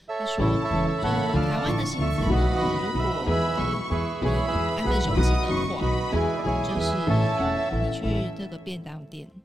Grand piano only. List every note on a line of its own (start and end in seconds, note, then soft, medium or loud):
0.39 0.52 A1 medium
0.39 0.52 A2 medium
0.39 0.52 C#3 medium
0.39 0.52 E3 soft
0.39 0.52 A3 soft
0.39 0.52 E4 medium
0.71 0.84 E1 soft
0.71 0.84 E2 soft
0.71 0.84 C#3 soft
0.71 0.84 E3 soft
0.71 0.84 A3 soft
0.71 0.84 E4 soft
1.03 1.16 A1 soft
1.03 1.16 A2 soft
1.03 1.16 C#3 soft
1.03 1.16 E3 soft
1.03 1.16 A3 soft
1.03 1.16 E4 soft
1.33 1.47 D2 medium
1.33 1.47 D3 medium
1.33 1.47 F3 soft
1.33 1.48 A3 medium
1.33 1.48 F4 medium
1.67 1.80 A1 soft
1.67 1.80 A2 soft
1.67 1.80 D3 soft
1.67 1.80 F3 soft
1.67 1.80 A3 soft
1.67 1.80 F4 soft
1.98 2.11 D2 soft
1.98 2.12 D3 soft
1.98 2.12 F3 soft
1.98 2.11 A3 soft
1.98 2.12 F4 soft
2.18 2.22 G#1 soft
2.18 2.26 A1 medium
2.26 2.30 A#1 medium
2.26 2.43 B1 medium
2.26 2.43 B2 medium
2.26 2.43 D#3 medium
2.26 2.43 F#3 soft
2.26 2.43 B3 soft
2.26 2.43 F#4 medium
2.61 2.75 F#1 soft
2.61 2.75 F#2 soft
2.61 2.75 D#3 soft
2.61 2.75 F#3 soft
2.61 2.75 B3 soft
2.61 2.75 F#4 soft
2.94 3.07 B1 soft
2.94 3.07 B2 soft
2.94 3.07 D#3 soft
2.94 3.07 F#3 soft
2.94 3.07 B3 soft
2.94 3.08 F#4 soft
3.26 3.39 E2 medium
3.26 3.39 E3 medium
3.26 3.39 G#3 soft
3.26 3.39 B3 medium
3.26 3.39 G#4 medium
3.57 3.71 B1 soft
3.57 3.71 B2 soft
3.57 3.71 E3 soft
3.57 3.71 G#3 soft
3.57 3.71 B3 soft
3.57 3.71 G#4 soft
3.90 4.03 E2 soft
3.90 4.03 E3 soft
3.90 4.03 G#3 soft
3.90 4.03 B3 soft
3.90 4.03 G#4 soft
4.21 4.35 B1 medium
4.21 4.35 B2 medium
4.21 4.35 E3 medium
4.21 4.35 G#3 medium
4.21 4.35 B3 medium
4.21 4.35 G#4 medium
4.52 4.67 E2 soft
4.52 4.67 E3 soft
4.52 4.67 G#3 soft
4.52 4.67 B3 soft
4.52 4.67 G#4 soft
4.84 4.98 B1 soft
4.84 4.98 B2 soft
4.84 4.98 E3 soft
4.84 4.98 G#3 soft
4.84 4.99 B3 soft
4.84 4.99 G#4 soft
5.05 5.09 G#1 soft
5.05 5.13 A1 soft
5.12 5.17 A#1 medium
5.12 5.30 D#3 medium
5.17 5.30 B1 medium
5.17 5.30 B2 medium
5.17 5.30 F#3 soft
5.17 5.30 B3 medium
5.17 5.30 F#4 medium
5.48 5.62 F#1 soft
5.48 5.62 F#2 soft
5.48 5.62 D#3 soft
5.48 5.62 F#3 soft
5.48 5.62 B3 soft
5.48 5.63 F#4 soft
5.80 5.94 B1 soft
5.80 5.94 B2 soft
5.80 5.94 D#3 soft
5.80 5.94 F#3 soft
5.80 5.94 B3 soft
5.80 5.94 F#4 soft
6.12 6.26 E2 medium
6.12 6.26 E3 medium
6.12 6.26 G#3 medium
6.12 6.26 B3 medium
6.12 6.26 G#4 medium
6.44 6.58 B1 soft
6.44 6.57 B2 soft
6.44 6.57 E3 soft
6.44 6.58 G#3 soft
6.44 6.58 B3 soft
6.44 6.58 G#4 soft
6.75 6.89 E2 soft
6.75 6.89 E3 soft
6.75 6.89 G#3 soft
6.75 6.89 B3 soft
6.75 6.89 G#4 soft
7.06 7.21 A1 medium
7.06 7.20 A2 medium
7.06 7.20 E3 medium
7.06 7.21 A3 soft
7.06 7.20 C#4 medium
7.06 7.21 A4 medium
7.39 7.53 E1 soft
7.39 7.53 E2 soft
7.39 7.52 E3 soft
7.39 7.53 A3 soft
7.39 7.53 C#4 soft
7.39 7.53 A4 soft
7.72 7.85 A1 soft
7.72 7.85 A2 soft
7.72 7.85 E3 soft
7.72 7.85 A3 soft
7.72 7.85 C#4 soft
7.72 7.85 A4 soft
8.03 8.17 A1 soft
8.03 8.17 C#4 soft
8.03 8.17 E4 soft
8.03 8.17 A4 soft